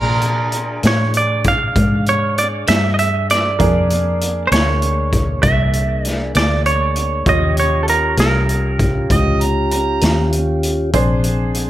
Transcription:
0.00 0.81 A#2 medium
0.00 3.55 D4 soft
0.00 3.56 D4 medium
0.00 3.55 G#4 soft
0.00 3.56 G#4 medium
0.00 0.87 A#4 medium
0.00 3.55 C6 medium
0.22 closed hi-hat soft
0.52 closed hi-hat medium
0.83 1.73 A2 medium
0.83 snare loud
0.83 closed hi-hat medium
0.87 1.17 C#5 medium
1.14 1.48 D5 medium
1.14 closed hi-hat soft
1.44 2.04 F5 medium
1.44 kick medium
1.44 closed hi-hat medium
1.76 2.65 G#2 medium
1.76 kick medium
1.76 closed hi-hat medium
2.06 2.38 C#5 medium
2.06 closed hi-hat soft
2.38 2.47 D5 medium
2.38 closed hi-hat medium
2.67 3.58 G2 medium
2.67 2.93 E5 medium
2.67 snare medium
2.67 closed hi-hat medium
2.94 2.99 D#5 medium
2.99 3.30 E5 medium
2.99 closed hi-hat medium
3.30 4.42 D5 medium
3.30 snare soft
3.30 closed hi-hat medium
3.59 4.49 F2 medium
3.59 7.24 A#3 medium
3.59 7.23 D4 soft
3.59 7.24 D4 medium
3.59 7.23 G#4 soft
3.59 7.24 G#4 medium
3.59 7.23 A#4 medium
3.59 kick medium
3.59 closed hi-hat medium
3.90 closed hi-hat medium
4.21 closed hi-hat medium
4.47 4.52 C5 medium
4.52 5.41 D2 medium
4.52 5.42 C#5 medium
4.52 snare loud
4.52 closed hi-hat medium
4.82 closed hi-hat medium
5.13 kick medium
5.13 closed hi-hat medium
5.43 6.32 C2 medium
5.43 6.06 E5 medium
5.43 kick medium
5.43 closed hi-hat medium
5.73 closed hi-hat soft
6.05 6.31 D5 medium
6.05 snare soft
6.05 closed hi-hat medium
6.35 7.25 D2 medium
6.35 6.66 D5 medium
6.35 snare loud
6.35 closed hi-hat medium
6.66 7.29 C#5 medium
6.66 closed hi-hat soft
6.96 closed hi-hat soft
7.26 8.16 D#2 medium
7.26 10.91 C#4 medium
7.26 10.90 F4 soft
7.26 10.91 F4 medium
7.26 10.90 G4 medium
7.26 10.90 G4 soft
7.26 10.90 C#5 medium
7.26 7.59 D#5 medium
7.26 kick loud
7.26 closed hi-hat medium
7.57 7.81 C#5 medium
7.57 closed hi-hat medium
7.83 7.89 A4 soft
7.88 8.19 A#4 medium
7.88 closed hi-hat medium
8.17 9.07 C2 medium
8.17 9.38 A#4 medium
8.17 snare medium
8.17 closed hi-hat medium
8.49 closed hi-hat medium
8.79 kick medium
8.79 closed hi-hat medium
9.10 9.99 C#2 medium
9.10 9.43 D#5 medium
9.10 kick medium
9.10 closed hi-hat medium
9.41 9.71 A#5 medium
9.41 closed hi-hat medium
9.71 10.32 A#5 medium
9.71 closed hi-hat medium
10.01 10.91 D#2 medium
10.01 snare medium
10.01 closed hi-hat medium
10.33 closed hi-hat medium
10.63 closed hi-hat soft
10.93 11.70 A#1 medium
10.93 11.70 C4 medium
10.93 11.70 D4 medium
10.93 11.70 G#4 medium
10.93 11.70 C5 medium
10.93 kick medium
10.93 closed hi-hat medium
11.24 closed hi-hat medium
11.55 closed hi-hat soft

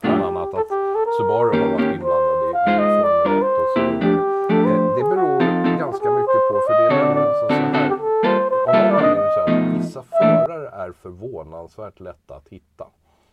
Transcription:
0.04 0.17 A#2 medium
0.04 0.17 A3 soft
0.04 0.17 D4 medium
0.04 0.17 F4 medium
0.04 0.51 G4 medium
0.57 0.62 A4 medium
0.71 0.97 G4 medium
0.95 1.04 A4 medium
1.06 1.75 A#4 medium
1.52 1.76 D#3 medium
1.52 1.76 A#3 medium
1.52 1.76 C#4 medium
1.52 1.77 G4 medium
1.78 1.90 D#3 medium
1.78 1.91 A#3 medium
1.78 1.91 C#4 medium
1.78 1.91 G4 medium
2.04 2.49 C5 medium
2.53 2.80 F5 medium
2.66 2.99 G#3 medium
2.66 2.99 D#4 medium
2.66 2.99 F4 soft
2.66 3.00 C5 medium
2.79 3.05 D#5 medium
3.03 3.29 D5 medium
3.25 3.38 G3 soft
3.25 3.39 D4 soft
3.25 3.39 F4 soft
3.25 3.39 A#4 soft
3.25 3.44 A#4 medium
3.42 3.91 C5 medium
3.76 4.00 C3 medium
3.76 4.00 A#3 medium
3.76 4.00 E4 medium
3.76 4.01 G4 medium
4.01 4.14 F3 soft
4.01 4.14 A3 soft
4.01 4.14 D4 medium
4.01 4.14 G4 soft
4.01 4.53 G4 medium
4.49 4.86 F3 soft
4.49 4.86 A3 medium
4.49 4.86 D4 soft
4.49 4.86 G4 medium
4.49 4.67 A4 medium
4.65 5.02 C5 medium
5.00 5.14 G#4 medium
5.16 5.42 F#4 medium
5.40 5.63 F3 medium
5.40 5.63 C4 medium
5.40 5.63 D#4 medium
5.40 5.89 F4 medium
5.40 5.63 A4 medium
5.64 5.73 F3 soft
5.64 5.73 C4 medium
5.64 5.74 D#4 medium
5.64 5.74 A4 medium
5.92 5.96 G4 medium
6.01 6.23 G#4 medium
6.27 6.48 C5 loud
6.53 6.69 C5 medium
6.67 6.93 D#5 loud
6.89 7.22 D3 medium
6.89 7.22 C4 medium
6.89 7.22 F#4 medium
6.89 7.22 A4 medium
6.89 7.03 C#5 medium
7.02 7.14 D5 medium
7.15 7.60 D5 medium
7.49 7.72 D3 medium
7.49 7.72 C4 medium
7.49 7.73 F#4 medium
7.49 7.73 A4 medium
7.73 7.86 D3 medium
7.73 7.86 C4 medium
7.73 7.86 F#4 medium
7.73 7.86 A4 medium
7.90 7.94 G4 medium
8.00 8.27 A4 medium
8.23 8.36 G3 medium
8.23 8.36 A#3 medium
8.23 8.36 F4 medium
8.23 8.36 A4 medium
8.23 8.49 C5 loud
8.51 8.63 C5 medium
8.67 8.92 E5 medium
8.73 8.97 G3 medium
8.73 8.97 A#3 medium
8.73 8.98 F4 medium
8.73 8.97 A4 medium
8.91 8.99 D5 medium
8.98 9.10 C3 medium
8.98 9.10 D#3 medium
8.98 9.11 A#3 medium
8.98 9.11 D4 medium
8.98 9.13 D#5 loud
9.15 9.59 D#5 medium
9.47 9.83 B2 medium
9.47 9.83 F3 medium
9.47 9.83 A3 medium
9.47 9.83 D#4 medium
10.14 10.46 E5 medium
10.21 10.34 A#2 medium
10.21 10.34 E3 medium
10.21 10.34 A3 medium
10.21 10.34 D4 medium

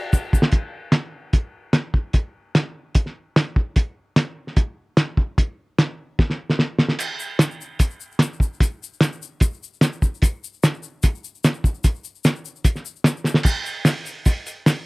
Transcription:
0.13 kick medium
0.13 shaker loud
0.33 kick loud
0.33 shaker medium
0.42 snare medium
0.52 kick loud
0.52 closed hi-hat medium
0.92 snare loud
0.92 closed hi-hat medium
1.33 kick loud
1.33 closed hi-hat medium
1.73 snare loud
1.73 closed hi-hat medium
1.94 kick medium
2.13 kick loud
2.13 closed hi-hat medium
2.55 snare loud
2.55 closed hi-hat medium
2.95 kick loud
2.95 closed hi-hat medium
3.06 snare soft
3.36 snare loud
3.36 closed hi-hat medium
3.56 kick medium
3.76 kick loud
3.76 closed hi-hat medium
4.16 snare loud
4.16 closed hi-hat medium
4.47 snare soft
4.56 kick loud
4.56 closed hi-hat medium
4.97 snare loud
4.97 closed hi-hat medium
5.17 kick medium
5.38 kick loud
5.38 closed hi-hat medium
5.78 snare loud
5.78 closed hi-hat medium
6.19 kick loud
6.19 snare medium
6.30 snare medium
6.50 snare medium
6.59 snare medium
6.79 snare loud
6.89 snare medium
6.99 closed hi-hat medium
6.99 crash medium
6.99 shaker medium
7.20 shaker medium
7.39 snare loud
7.39 closed hi-hat medium
7.39 shaker loud
7.51 shaker soft
7.61 shaker medium
7.79 kick loud
7.79 closed hi-hat medium
7.79 shaker loud
7.90 shaker soft
8.00 shaker medium
8.12 shaker soft
8.19 snare loud
8.19 closed hi-hat medium
8.19 shaker medium
8.33 shaker soft
8.40 kick medium
8.40 shaker medium
8.53 shaker soft
8.60 kick loud
8.60 closed hi-hat medium
8.60 shaker medium
8.83 shaker medium
8.93 shaker soft
9.01 snare loud
9.01 closed hi-hat medium
9.01 shaker loud
9.12 shaker soft
9.22 shaker medium
9.40 kick loud
9.40 closed hi-hat medium
9.40 shaker loud
9.54 shaker soft
9.63 shaker medium
9.73 shaker soft
9.81 snare loud
9.81 closed hi-hat medium
9.81 shaker loud
9.93 shaker soft
10.02 kick medium
10.02 shaker medium
10.14 shaker soft
10.22 kick loud
10.22 closed hi-hat medium
10.22 shaker loud
10.44 shaker medium
10.53 shaker soft
10.63 snare loud
10.63 closed hi-hat medium
10.63 shaker loud
10.74 shaker soft
10.83 shaker medium
11.03 kick loud
11.03 closed hi-hat medium
11.03 shaker loud
11.15 shaker soft
11.24 shaker medium
11.35 shaker soft
11.44 snare loud
11.44 closed hi-hat medium
11.44 shaker medium
11.54 shaker soft
11.64 kick medium
11.64 shaker medium
11.74 shaker soft
11.84 kick loud
11.84 closed hi-hat medium
11.84 shaker medium
11.95 shaker soft
12.04 shaker medium
12.15 shaker soft
12.24 snare loud
12.24 closed hi-hat medium
12.24 shaker loud
12.36 shaker soft
12.45 shaker medium
12.56 shaker soft
12.64 kick loud
12.64 closed hi-hat medium
12.64 shaker loud
12.76 snare soft
12.76 shaker soft
12.85 shaker medium
12.96 shaker soft
13.04 snare loud
13.04 closed hi-hat medium
13.04 shaker medium
13.17 shaker soft
13.24 snare medium
13.24 shaker medium
13.34 snare medium
13.34 shaker soft
13.43 kick loud
13.43 crash loud
13.43 shaker medium
13.63 open hi-hat medium
13.63 shaker medium
13.85 snare loud
13.85 open hi-hat medium
13.85 shaker medium
14.05 open hi-hat medium
14.05 shaker medium
14.26 kick loud
14.26 open hi-hat medium
14.26 shaker loud
14.47 open hi-hat medium
14.47 shaker medium
14.66 snare loud
14.66 open hi-hat medium
14.66 shaker loud

